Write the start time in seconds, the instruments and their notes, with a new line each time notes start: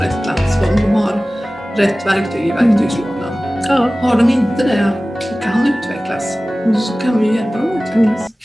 Already playing: kora C#3 F#3 B3 C#4 F#4, ambient pad A3 B4, clarinet F#5
0.11 kora C#4, cajon bass, cajon slap, shaker
0.25 closed hi-hat, shaker
0.37 upright bass F#1, kora E3, clarinet B4, finger snap, closed hi-hat, shaker
0.51 kora F#4, shaker
0.64 clarinet C#5, cross-stick, shaker
0.77 kora F#3, cajon bass, cross-stick, closed hi-hat, claves, shaker
0.90 ambient pad F#2 F3 C#4 B4, kora F3
1.17 kora F4
1.43 kora B3, clarinet F5
1.57 kora C#4
1.70 clarinet E5
1.84 kora F3
1.97 clarinet F5
2.10 kora C#3
2.23 kora F3
2.49 kora F4, clarinet C#5
2.76 kora B3
2.90 kora C#4
3.03 ambient pad G#3 E4 B4, clarinet B4
3.16 kora F#3
3.30 clarinet F#5
3.43 kora C#3
3.56 kora F#3, clarinet F#5
3.82 kora F#4, clarinet E5
4.09 kora B3, clarinet C#5
4.23 kora C#4
4.36 clarinet B4
4.49 kora F#3
4.76 kora C#3
4.89 kora F#3
5.15 ambient pad F#3 A4, kora F#4, clarinet C#5
5.41 kora B3, clarinet A5
5.55 kora C#4
5.82 kora F#3
5.94 clarinet F#5
6.09 kora C#3
6.21 kora F#3, clarinet E5
6.48 kora F#4, clarinet C#5
6.74 kora B3
6.88 kora C#4
7.15 kora F#3
7.27 ambient pad F#2 A3 B4, clarinet B4
7.41 kora C#3
7.54 kora F#3, clarinet F#5
7.80 kora F#4, clarinet E5
8.07 kora B3, clarinet E5
8.21 kora C#4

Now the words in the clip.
rätt plats, om de har rätt verktyg i verktygslådan. ja. Har de inte det och kan utvecklas Mm. så kan vi hjälpa dem att utvecklas.